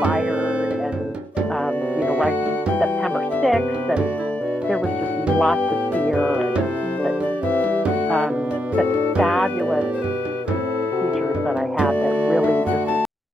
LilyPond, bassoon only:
\new Staff \with { instrumentName = "Bassoon" } { \clef bass \time 3/4 \key d \mixolydian \tempo 4 = 138 a,2~ a,8 r8 | d4 c4 d4 | e4 d4 c4 | d4 b,4 a,4 |
g,4 a,4 b,4 | c4 d4 e4 | d4 b,4 a,4 | g,4 a,4 b,4 |
a,4 c4 b,4 | d2. | }